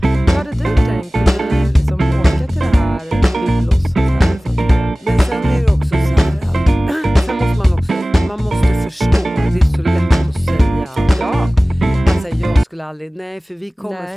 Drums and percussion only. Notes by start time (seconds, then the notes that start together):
0.03 open hi-hat
0.14 closed hi-hat
0.27 kick, snare, clap, closed hi-hat
0.52 open hi-hat
0.66 closed hi-hat
0.77 kick, closed hi-hat
1.03 open hi-hat
1.14 closed hi-hat
1.26 kick, snare, clap, closed hi-hat
1.49 open hi-hat
1.65 closed hi-hat
1.75 kick, closed hi-hat
2.00 open hi-hat
2.12 closed hi-hat
2.24 kick, snare, clap, closed hi-hat
2.49 open hi-hat
2.63 closed hi-hat
2.74 kick, closed hi-hat
2.99 open hi-hat
3.11 closed hi-hat
3.22 kick, snare, clap, closed hi-hat
3.46 open hi-hat
3.61 closed hi-hat
3.71 kick, closed hi-hat
3.96 open hi-hat
4.08 closed hi-hat
4.21 kick, snare, clap, closed hi-hat
4.45 open hi-hat
4.58 closed hi-hat
4.69 kick, closed hi-hat
4.95 open hi-hat
5.07 closed hi-hat
5.19 kick, snare, clap, closed hi-hat
5.42 open hi-hat
5.57 closed hi-hat
5.67 kick, closed hi-hat
5.93 open hi-hat
6.04 closed hi-hat
6.17 kick, snare, clap, closed hi-hat
6.41 open hi-hat
6.55 closed hi-hat
6.66 kick, closed hi-hat
6.92 open hi-hat
7.04 closed hi-hat
7.15 kick, snare, clap, closed hi-hat
7.39 open hi-hat
7.54 closed hi-hat
7.64 kick, closed hi-hat
7.89 open hi-hat
8.00 closed hi-hat
8.14 kick, snare, clap, closed hi-hat
8.38 open hi-hat
8.52 closed hi-hat
8.63 kick, closed hi-hat
8.89 open hi-hat
9.00 closed hi-hat
9.12 kick, snare, clap, closed hi-hat
9.36 open hi-hat
9.51 closed hi-hat
9.61 kick, closed hi-hat
9.87 open hi-hat
9.98 closed hi-hat
10.11 kick, snare, clap, closed hi-hat
10.35 open hi-hat
10.49 closed hi-hat
10.59 kick, closed hi-hat
10.85 open hi-hat
10.97 closed hi-hat
11.09 kick, snare, clap, closed hi-hat
11.32 open hi-hat
11.47 closed hi-hat
11.57 kick, closed hi-hat
11.82 open hi-hat
11.94 closed hi-hat
12.06 kick, snare, clap, closed hi-hat
12.30 open hi-hat
12.45 closed hi-hat
12.56 kick, closed hi-hat